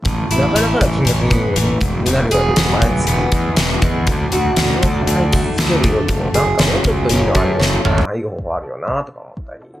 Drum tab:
HH |x-x-x-x-x-x-x-x-|x-x-x-x-x-x-x-x-|x-x-x-x-x-x-x-x-|x-x-x-x-x-x-----|
SD |----------------|----o-------o---|----o-------o---|----o-------o---|
T2 |----------------|----------------|----------------|--------------o-|
FT |----------------|----------------|----------------|---------------o|
BD |o-----o---o---o-|------o---o---o-|o-----o---o---o-|o-----o---o-----|